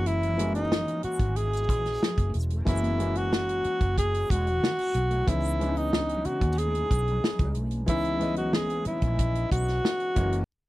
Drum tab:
HH |xxxx-xxxxxxx-xxx|xxxx-xxxxxxx-xxx|xxxx-xxxxxxx-xxx|xxxx-xxxxxxx-xxx|
SD |----o------oo---|----o-------o---|----o-------o---|----o------oo---|
BD |-------o--o--o--|o------oo-o-----|o------o--o--o--|o------oo-o---o-|